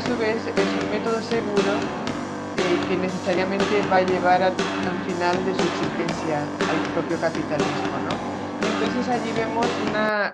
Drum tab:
HH |o---o---o---o---|o---o---o---o---|o---o---o---o---|o---o---o---o---|
SD |----o-------o---|----o----o--o---|----o-------o---|----o-------o---|
BD |o-----o---o---o-|o-----o---o---o-|o-----o---o---o-|o-----o---o---o-|

HH |o---o---o---o---|
SD |----o----o--o---|
BD |o-----o---o---o-|